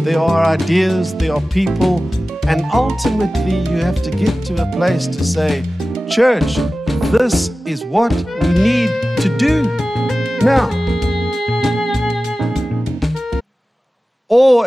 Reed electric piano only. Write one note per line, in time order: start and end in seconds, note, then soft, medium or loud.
0.00 0.48 F3 medium
0.00 0.49 A3 medium
0.00 0.48 C4 medium
0.00 0.43 E4 medium
0.00 0.27 G4 medium
0.00 0.14 A4 medium
0.14 0.28 A#4 medium
0.28 0.44 G4 medium
0.44 0.59 E4 medium
0.58 1.47 F4 medium
0.89 1.37 F3 medium
0.89 1.37 A3 medium
0.89 1.37 C4 medium
0.89 1.37 A4 medium
0.89 1.37 E5 medium
1.66 2.32 F3 medium
1.66 2.33 A3 medium
1.66 2.32 C4 medium
1.66 2.32 E4 medium
1.66 2.32 G4 loud
2.29 2.43 C#5 medium
2.44 2.53 D5 medium
2.54 2.63 F5 medium
2.64 2.73 A5 medium
2.73 2.92 F3 medium
2.73 2.93 A3 medium
2.73 2.93 C4 medium
2.73 2.93 E4 medium
2.73 2.93 A4 medium
2.73 2.89 C6 loud
2.90 3.04 A#5 medium
3.05 3.33 F3 medium
3.05 3.35 A3 medium
3.05 3.35 C4 medium
3.05 3.35 E4 medium
3.05 3.34 G4 medium
3.05 3.20 A5 medium
3.21 3.35 G5 medium
3.34 4.33 F3 medium
3.34 4.33 A#3 medium
3.34 4.33 D4 medium
3.34 4.33 D#4 medium
3.34 4.33 G4 medium
3.34 3.50 F5 medium
3.52 3.66 D5 medium
3.67 3.81 D#5 loud
3.82 3.96 D5 medium
3.97 4.12 C5 medium
4.13 4.27 A#4 medium
4.29 4.43 A4 medium
4.46 4.59 C5 medium
4.59 4.74 F5 loud
4.72 5.38 F3 medium
4.72 5.39 A#3 medium
4.72 5.39 C4 medium
4.72 5.39 D#4 medium
4.72 5.38 A4 medium
4.77 4.89 D5 medium
4.90 5.08 D#5 medium
5.80 6.11 F3 medium
5.80 6.11 A#3 medium
5.80 6.11 D4 medium
5.80 6.11 D#4 medium
5.80 6.11 G4 medium
5.97 6.11 D#5 medium
6.11 6.54 E5 loud
6.41 6.51 A3 loud
6.41 6.51 C4 medium
6.41 6.51 D4 medium
6.55 6.65 A3 medium
6.55 6.65 C4 medium
6.55 6.66 D4 medium
6.55 6.72 D5 medium
6.72 6.88 C5 medium
6.86 6.97 A3 loud
6.86 6.97 C4 medium
6.86 6.96 D4 medium
6.86 7.03 A#4 medium
7.01 7.12 A3 loud
7.01 7.12 C4 medium
7.01 7.12 D4 medium
7.01 7.18 A4 medium
7.19 7.33 G4 medium
7.32 7.43 C4 loud
7.32 7.43 D#4 medium
7.32 7.43 F4 loud
7.32 7.49 A4 medium
7.51 7.65 C4 medium
7.65 7.80 D#4 medium
7.81 7.95 G4 medium
7.96 8.39 A4 medium
8.10 8.20 C4 medium
8.10 8.19 D#4 medium
8.10 8.20 F4 medium
8.41 8.50 C4 loud
8.41 8.50 D#4 medium
8.41 8.50 F4 loud
9.17 9.65 F3 medium
9.17 9.65 A#3 medium
9.17 9.65 C4 medium
9.17 9.65 C#4 medium
9.17 9.65 G#4 medium
9.95 10.52 F3 medium
9.95 10.52 A#3 medium
9.95 10.52 C4 medium
9.95 10.52 C#4 medium
9.95 10.52 G#4 medium
10.87 11.34 F3 medium
10.87 11.34 A#3 medium
10.87 11.34 C4 medium
10.87 11.34 C#4 medium
10.87 11.34 A#4 medium
11.63 12.11 F3 medium
11.63 12.11 A#3 medium
11.63 12.11 C4 medium
11.63 12.11 C#4 medium
11.63 12.11 G#4 medium
12.39 12.97 F3 medium
12.39 12.97 A#3 medium
12.39 12.97 C4 medium
12.39 12.97 C#4 medium
12.39 12.97 D#4 loud
13.32 13.41 F3 medium
13.32 13.41 A#3 medium
13.32 13.41 C4 medium
13.32 13.41 C#4 medium
13.32 13.41 F4 medium